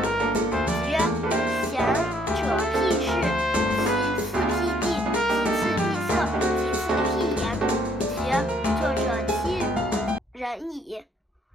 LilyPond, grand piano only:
\new Staff \with { instrumentName = "Grand piano" } { \clef bass \time 4/4 \key g \minor \tempo 4 = 188 g,,4. d,4. e,4~ | e,4. a,,4. d,4~ | d,4. d,4. g,,4~ | g,,4. d,4. c,4~ |
c,4. g,4. d,4~ | d,4. d,4. g,,4~ | g,,4. d,4. d,4~ | d,4. g,,4 b,,8 c,4 | }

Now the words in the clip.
子曰：“贤者辟事，其次辟地，其次辟色，其次辟言。”其作者七人矣。